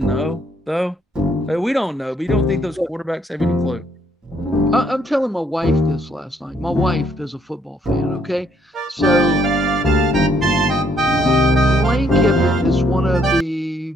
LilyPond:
<<
  \new Staff \with { instrumentName = "Bandoneon" } { \time 4/4 \key g \minor \tempo 4 = 107 r1 | r1 | r1 | r2. r8 <bes' d''>8 |
<d'' g''>8. <d'' f''>8. <f'' a''>8 <g'' bes''>8 <a'' c'''>8 <ees'' g''>8 <ees'' g''>8~ | <ees'' g''>8 <ees'' g''>8 <c'' f''>8 <c'' f''>4 r8. r32 a''32 <d'' g''>8 | }
  \new Staff \with { instrumentName = "Grand piano" } { \clef bass \time 4/4 \key g \minor << { <g,, g, d g bes g'>8 r4. <g,, g, ees g bes f'>8 r4. | <c, c ees g c' g'>8 r4. <f, c f bes f'>8 r4. | <g,, g, d g a g'>8 r4. <ees, ees g bes g'>8 r4. | <d, d fis a fis'>8 r4. <a,, a, d fis a fis'>8 r4. |
<g,, g, d g bes g'>4. <d, d g bes g'>8 <g,, g, ees g bes f'>8 <g,, g, ees g bes f'>4. | <c, c ees g c' g'>4. <g,, g, ees g c' g'>8 <f, c f bes f'>8 <c, c f bes f'>4. | } \\ { r1 | r2. r8 r32 e,32 f,32 fis,32 | r2. r8 r32 b,,32 c,32 cis,32 | r1 |
r2. r8 r32 a,,32 bes,,32 b,,32 | r1 | } >> }
  \new Staff \with { instrumentName = "Double bass" } { \clef bass \time 4/4 \key g \minor g,,8 r4. g,,8 r4. | c,8 r4. f,8 r4 f,,8 | g,,8 r4. ees,8 r4 c,8 | d,8 r4. a,,8 r4. |
g,,4. d,8 g,,8 g,,4 bes,,8 | c,4. g,,8 f,8 c,4. | }
>>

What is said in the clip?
know though? Uh, we don't know, but you don't think those quarterbacks have any clue? I, am telling my wife this last night. My wife is a football fan. Okay, so Lane Kiffin is one of the